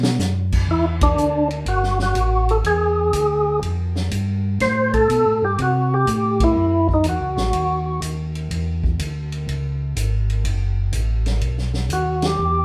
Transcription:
0.00 0.19 B2 medium
0.00 snare medium
0.19 0.67 F#2 medium
0.19 snare medium
0.19 hi-hat pedal medium
0.52 kick medium
0.52 crash medium
0.69 1.16 E2 medium
0.69 0.85 E4 medium
0.69 kick soft
1.01 1.48 D4 loud
1.01 kick medium
1.01 ride medium
1.18 1.65 D2 medium
1.18 hi-hat pedal medium
1.51 ride soft
1.66 2.14 G1 medium
1.66 1.98 F#4 medium
1.66 kick soft
1.66 ride medium
1.83 snare soft
1.99 2.52 F#4 medium
1.99 snare soft
2.15 2.63 A1 medium
2.15 kick soft
2.15 hi-hat pedal soft
2.15 ride medium
2.49 2.57 A4 medium
2.49 ride soft
2.64 3.12 E2 medium
2.64 3.60 G#4 medium
2.64 kick soft
2.64 ride medium
3.13 3.61 D2 medium
3.13 kick soft
3.13 hi-hat pedal medium
3.13 ride medium
3.62 4.10 F2 medium
3.62 kick soft
3.62 ride medium
3.96 snare soft
4.11 4.59 G2 medium
4.11 kick soft
4.11 hi-hat pedal soft
4.11 ride medium
4.60 5.08 A2 medium
4.60 4.92 C5 loud
4.60 kick soft
4.60 snare soft
4.60 ride medium
4.94 5.44 A4 loud
4.94 kick medium
4.94 ride soft
5.10 5.25 B2 medium
5.10 kick soft
5.10 hi-hat pedal soft
5.10 ride medium
5.26 5.42 A2 medium
5.42 5.57 G2 medium
5.42 5.60 G4 medium
5.58 6.06 C3 medium
5.58 5.94 F#4 medium
5.58 kick soft
5.58 ride medium
5.94 6.43 G4 loud
6.07 6.54 A2 medium
6.07 kick soft
6.07 hi-hat pedal medium
6.07 ride medium
6.40 6.87 E4 medium
6.40 kick medium
6.40 ride medium
6.56 7.03 F#2 medium
6.89 kick medium
6.94 7.06 D#4 medium
7.04 7.20 E2 medium
7.04 kick soft
7.04 hi-hat pedal medium
7.04 ride medium
7.09 8.00 F#4 medium
7.21 7.37 C#2 soft
7.37 7.52 A1 medium
7.37 snare medium
7.53 8.00 D#2 medium
7.53 kick soft
7.53 ride medium
8.02 8.49 D#2 medium
8.02 kick soft
8.02 hi-hat pedal medium
8.02 ride medium
8.35 ride soft
8.51 8.98 E2 medium
8.51 kick soft
8.51 ride medium
8.84 kick medium
8.99 9.47 D2 medium
8.99 kick soft
8.99 hi-hat pedal soft
8.99 ride medium
9.32 ride soft
9.48 9.95 C#2 medium
9.48 kick soft
9.48 ride medium
9.96 10.44 G#1 medium
9.96 kick soft
9.96 hi-hat pedal medium
9.96 ride medium
10.30 ride soft
10.44 10.92 F#1 medium
10.44 kick soft
10.44 ride medium
10.93 11.41 A1 medium
10.93 kick soft
10.93 hi-hat pedal medium
10.93 ride medium
11.26 snare soft
11.26 ride soft
11.41 11.89 B1 medium
11.41 kick soft
11.41 ride soft
11.58 snare soft
11.74 snare soft
11.90 12.38 D#2 medium
11.90 12.26 F#4 medium
11.90 kick soft
11.90 hi-hat pedal medium
11.90 ride medium
12.22 12.65 G4 medium
12.22 snare medium
12.22 ride medium
12.39 12.65 E2 medium

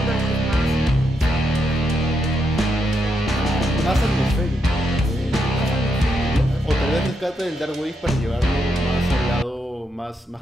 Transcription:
0.00 0.49 C1 loud
0.00 0.52 C2 loud
0.19 ride medium
0.53 0.85 D#1 loud
0.53 0.87 D#2 loud
0.53 kick loud
0.53 ride loud
0.87 1.19 C1 medium
0.87 1.15 C2 medium
0.87 kick loud
0.87 ride medium
1.21 2.55 D#1 medium
1.21 2.58 D#2 loud
1.21 kick loud
1.21 ride loud
1.55 ride medium
1.90 ride loud
2.24 ride medium
2.58 3.23 G#1 loud
2.58 3.26 G#2 loud
2.58 snare loud
2.58 ride loud
2.93 ride medium
3.27 3.92 C1 loud
3.27 3.94 C2 loud
3.27 snare medium
3.45 snare medium
3.61 snare medium
3.79 snare loud
3.95 4.28 C1 loud
3.95 4.28 C2 loud
3.95 kick loud
3.95 crash loud
4.29 4.62 C1 medium
4.29 4.57 C2 medium
4.29 kick medium
4.29 ride medium
4.64 4.97 F1 loud
4.64 4.98 F2 loud
4.64 kick loud
4.64 ride loud
4.99 5.31 C1 medium
4.99 5.26 C2 medium
4.99 kick loud
4.99 ride medium
5.34 5.98 C1 loud
5.34 6.01 C2 loud
5.34 snare loud
5.34 ride loud
5.67 ride medium
6.01 6.34 D#1 loud
6.01 6.35 D#2 loud
6.01 kick loud
6.01 ride loud
6.36 6.68 C1 medium
6.36 6.64 C2 medium
6.36 kick loud
6.36 ride medium
6.71 7.02 C1 medium
6.71 7.04 C2 loud
6.71 kick loud
6.71 ride loud
7.05 ride medium
7.39 ride loud
7.74 ride medium
8.07 8.39 C1 medium
8.07 8.36 C2 medium
8.07 snare loud
8.07 ride loud
8.42 9.07 F1 loud
8.42 9.10 F2 loud
8.42 kick loud
8.42 ride medium
8.76 ride loud
9.10 9.42 C1 loud
9.10 9.42 C2 loud
9.10 kick loud
9.10 ride medium

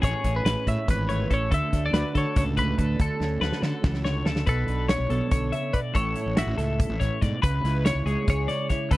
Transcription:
0.00 0.12 A1 medium
0.00 0.50 A3 medium
0.00 0.25 C#4 medium
0.00 0.45 E4 medium
0.00 0.45 G#4 loud
0.00 0.68 C#5 medium
0.00 kick loud
0.00 closed hi-hat medium
0.04 1.52 A2 medium
0.04 0.33 C#5 medium
0.24 0.43 A1 medium
0.24 1.30 C#4 medium
0.24 kick medium
0.24 snare soft
0.24 closed hi-hat medium
0.36 0.68 B4 medium
0.45 0.54 A1 medium
0.45 1.49 G#4 medium
0.45 0.66 B4 medium
0.45 snare loud
0.45 closed hi-hat medium
0.67 0.76 A2 medium
0.67 1.54 C#5 medium
0.67 0.87 E5 medium
0.67 kick medium
0.67 closed hi-hat medium
0.88 1.25 G#1 loud
0.88 1.49 E3 medium
0.88 1.33 B4 medium
0.88 kick loud
0.88 closed hi-hat medium
1.09 2.58 A3 medium
1.09 1.30 C#5 medium
1.09 snare soft
1.09 closed hi-hat medium
1.30 1.49 A1 medium
1.30 1.54 C#4 medium
1.30 1.50 A4 medium
1.30 1.53 C#5 medium
1.30 kick medium
1.30 closed hi-hat medium
1.51 1.61 D2 medium
1.51 2.99 D3 medium
1.51 1.93 A4 medium
1.51 1.85 E5 medium
1.51 kick loud
1.51 closed hi-hat medium
1.73 1.91 D2 medium
1.73 2.80 D4 medium
1.73 kick medium
1.73 snare soft
1.73 closed hi-hat medium
1.86 2.17 D5 medium
1.93 2.03 D2 medium
1.93 3.43 F#4 medium
1.93 2.15 B4 medium
1.93 snare loud
1.93 closed hi-hat medium
2.15 2.24 D3 medium
2.15 2.57 A4 medium
2.15 4.48 A4 medium
2.15 2.36 C#5 medium
2.15 kick medium
2.15 closed hi-hat medium
2.36 2.74 C#2 loud
2.36 3.00 A2 medium
2.36 2.43 C#5 medium
2.36 kick loud
2.36 snare soft
2.36 closed hi-hat medium
2.57 4.51 A3 medium
2.57 2.78 B4 medium
2.57 3.01 B4 medium
2.57 kick medium
2.57 closed hi-hat medium
2.78 2.97 D2 medium
2.78 3.23 D4 medium
2.78 2.99 A4 medium
2.78 kick medium
2.78 closed hi-hat medium
2.99 3.09 D2 medium
2.99 3.85 D3 medium
2.99 4.23 A4 medium
2.99 kick loud
2.99 closed hi-hat medium
3.20 3.39 D2 medium
3.20 4.46 C#4 medium
3.20 snare medium
3.41 3.51 D2 medium
3.41 3.63 F#4 medium
3.41 3.62 B4 medium
3.41 snare medium
3.52 snare medium
3.62 3.72 D3 medium
3.62 4.45 F#4 medium
3.62 4.04 A4 medium
3.62 snare medium
3.84 4.21 C#2 loud
3.84 4.05 E3 medium
3.84 kick loud
3.84 snare medium
3.94 snare medium
4.05 4.27 D3 medium
4.05 4.26 C#5 medium
4.05 snare medium
4.25 4.44 D2 medium
4.25 4.48 C#3 medium
4.25 4.47 A4 medium
4.25 snare medium
4.36 snare medium
4.46 4.66 B1 loud
4.46 5.53 B2 medium
4.46 4.92 A4 medium
4.46 4.88 B4 medium
4.46 kick loud
4.46 closed hi-hat medium
4.68 4.96 B1 medium
4.68 5.93 D4 medium
4.68 closed hi-hat medium
4.88 5.10 C#5 medium
4.88 5.30 C#5 medium
4.88 snare loud
4.88 closed hi-hat medium
5.00 5.09 B1 medium
5.10 5.20 B1 medium
5.10 5.92 B3 medium
5.10 5.53 A4 medium
5.10 closed hi-hat medium
5.31 5.50 B1 medium
5.31 5.53 D3 medium
5.31 5.75 C#5 loud
5.31 kick loud
5.31 closed hi-hat medium
5.52 5.73 C#3 medium
5.52 5.73 E5 medium
5.52 closed hi-hat medium
5.73 5.95 B2 medium
5.73 5.79 B4 medium
5.73 5.95 D5 medium
5.73 kick medium
5.73 closed hi-hat medium
5.94 6.14 A1 loud
5.94 7.00 A2 medium
5.94 6.36 A4 medium
5.94 6.38 C#5 loud
5.94 kick medium
5.94 closed hi-hat medium
6.15 7.64 E4 medium
6.15 closed hi-hat medium
6.26 6.45 A1 medium
6.37 6.57 F#4 medium
6.37 7.18 E5 loud
6.37 snare loud
6.37 closed hi-hat loud
6.47 6.57 A1 medium
6.58 6.86 C#2 medium
6.58 7.40 A3 medium
6.58 7.00 A4 medium
6.58 snare soft
6.58 closed hi-hat medium
6.80 kick loud
6.80 closed hi-hat loud
6.89 7.08 A1 medium
7.00 7.21 A2 medium
7.00 7.21 C#5 medium
7.00 kick medium
7.00 snare soft
7.00 closed hi-hat medium
7.21 7.31 G#2 medium
7.21 7.42 B2 medium
7.21 7.42 D5 medium
7.21 kick medium
7.21 snare soft
7.21 closed hi-hat medium
7.42 7.62 C#2 loud
7.42 8.48 C#3 medium
7.42 7.85 B4 medium
7.42 7.87 B4 loud
7.42 kick loud
7.42 closed hi-hat medium
7.64 7.92 C#2 medium
7.64 8.70 E4 medium
7.64 snare soft
7.64 closed hi-hat medium
7.85 8.06 C#5 medium
7.85 8.26 C#5 loud
7.85 snare loud
7.85 closed hi-hat loud
7.95 8.05 C#2 medium
8.06 8.15 C#2 loud
8.06 8.89 G#3 medium
8.06 8.48 G#4 medium
8.06 closed hi-hat medium
8.27 8.46 C#2 medium
8.27 8.89 G#4 medium
8.27 8.68 C#5 loud
8.27 kick loud
8.27 snare soft
8.27 closed hi-hat medium
8.48 8.89 C#3 medium
8.48 8.69 D5 medium
8.48 snare soft
8.48 closed hi-hat medium
8.69 8.89 E4 medium
8.69 8.91 C#5 medium
8.69 kick medium
8.69 snare soft
8.69 closed hi-hat medium
8.91 8.97 C#2 loud
8.91 8.97 C#3 medium
8.91 8.97 A4 loud
8.91 8.97 B4 medium
8.91 kick loud
8.91 closed hi-hat medium

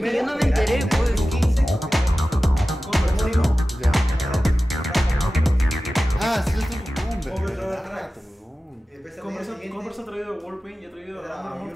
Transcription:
0.42 0.50 D#1 medium
0.42 0.49 D#2 medium
0.42 kick loud
0.42 closed hi-hat medium
0.56 0.62 C#2 medium
0.56 closed hi-hat soft
0.67 0.82 C#2 medium
0.67 open hi-hat loud
0.81 0.87 A#2 loud
0.81 closed hi-hat soft
0.92 1.23 D#1 medium
0.92 0.97 D#3 medium
0.92 kick loud
0.92 clap loud
0.92 closed hi-hat medium
1.06 closed hi-hat soft
1.17 1.29 D#2 medium
1.17 open hi-hat loud
1.31 1.38 D#2 medium
1.31 1.46 D#2 medium
1.31 closed hi-hat soft
1.42 1.50 C#2 medium
1.42 kick loud
1.42 closed hi-hat medium
1.57 1.63 G#1 medium
1.57 1.69 C#2 medium
1.57 closed hi-hat soft
1.68 1.75 A#2 loud
1.68 open hi-hat loud
1.82 1.85 D#3 medium
1.82 closed hi-hat soft
1.93 kick loud
1.93 clap loud
1.93 closed hi-hat medium
2.07 2.14 F#1 medium
2.07 2.16 D#2 medium
2.07 closed hi-hat soft
2.18 2.26 D#2 medium
2.18 open hi-hat loud
2.32 2.38 C#2 medium
2.32 kick medium
2.32 closed hi-hat soft
2.43 2.52 D#1 medium
2.43 2.59 C#2 medium
2.43 kick loud
2.43 closed hi-hat medium
2.57 2.64 A#2 loud
2.57 clap soft
2.57 closed hi-hat soft
2.69 2.73 D#3 medium
2.69 open hi-hat loud
2.83 closed hi-hat soft
2.94 3.24 D#1 medium
2.94 3.05 D#2 medium
2.94 kick loud
2.94 clap loud
2.94 closed hi-hat medium
3.08 3.14 D#2 medium
3.08 closed hi-hat soft
3.19 3.27 C#2 medium
3.19 open hi-hat loud
3.33 3.46 C#2 medium
3.33 3.47 D#2 medium
3.33 closed hi-hat soft
3.44 3.52 A#2 medium
3.44 kick loud
3.44 closed hi-hat medium
3.58 3.62 D#3 medium
3.58 closed hi-hat soft
3.69 open hi-hat loud
3.83 3.90 C#2 medium
3.83 3.93 D#2 medium
3.83 closed hi-hat soft
3.95 4.02 D#2 medium
3.95 kick loud
3.95 clap loud
3.95 closed hi-hat medium
4.09 4.15 C#2 medium
4.09 closed hi-hat soft
4.20 4.35 C#2 medium
4.20 open hi-hat loud
4.34 4.40 A#2 loud
4.34 kick medium
4.34 closed hi-hat soft
4.45 4.54 D#1 loud
4.45 4.50 D#3 medium
4.45 kick loud
4.45 closed hi-hat medium
4.59 closed hi-hat soft
4.70 4.82 D#2 medium
4.70 open hi-hat loud
4.84 4.90 D#2 medium
4.84 closed hi-hat soft
4.95 5.26 D#1 medium
4.95 5.03 C#2 medium
4.95 kick loud
4.95 clap loud
4.95 closed hi-hat medium
5.10 5.22 C#2 medium
5.10 closed hi-hat soft
5.21 5.28 A#2 loud
5.21 open hi-hat loud
5.35 5.49 D#2 medium
5.35 5.38 D#3 medium
5.35 closed hi-hat soft
5.46 kick loud
5.46 closed hi-hat medium
5.60 5.67 G#1 medium
5.60 5.69 D#2 medium
5.60 closed hi-hat soft
5.71 5.79 D#2 medium
5.71 open hi-hat loud
5.85 5.91 C#2 medium
5.85 closed hi-hat soft
5.96 6.12 C#2 medium
5.96 kick loud
5.96 clap loud
5.96 closed hi-hat medium
6.10 6.17 F#1 medium
6.10 6.17 A#2 loud
6.10 closed hi-hat soft
6.21 6.26 D#3 medium
6.21 open hi-hat loud
6.36 kick medium
6.36 closed hi-hat soft
6.47 6.55 D#1 loud
6.47 6.58 D#2 medium
6.47 kick loud
6.47 closed hi-hat medium
6.61 6.67 D#2 medium
6.61 clap soft
6.61 closed hi-hat soft
6.72 6.80 C#2 medium
6.72 open hi-hat loud
6.86 6.99 C#2 medium
6.86 closed hi-hat soft
6.97 7.28 D#1 medium
6.97 7.05 A#2 loud
6.97 kick loud
6.97 clap loud
6.97 closed hi-hat medium
7.11 7.15 D#3 medium
7.11 closed hi-hat soft
7.22 open hi-hat loud
7.36 7.46 D#2 medium
7.36 7.51 D#2 medium
7.36 closed hi-hat soft
7.48 kick loud
7.48 closed hi-hat medium
7.62 7.68 C#2 medium
7.62 closed hi-hat soft
7.73 7.77 C#3 medium
7.73 open hi-hat loud
7.87 7.94 D#1 loud
7.87 7.96 A#2 medium
7.87 closed hi-hat soft
7.98 8.06 F#2 medium
7.98 kick loud
7.98 clap loud
7.98 closed hi-hat medium
8.12 closed hi-hat soft
8.23 8.31 A#2 medium
8.23 open hi-hat loud
8.37 8.46 D#2 loud
8.37 kick medium
8.37 closed hi-hat soft

